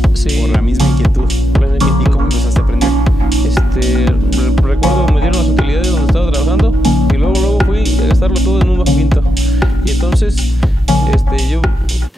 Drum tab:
HH |-o-o-o-o|-o-o-o-o|-o-o-o-o|-o-o-o-o|
SD |--------|------r-|------r-|------r-|
BD |o-o-o-o-|o-o-o-o-|o-o-o-o-|o-o-o-o-|

HH |-o-o-o-o|-o-o-o-o|
SD |------r-|------r-|
BD |o-o-o-o-|o-o-o-o-|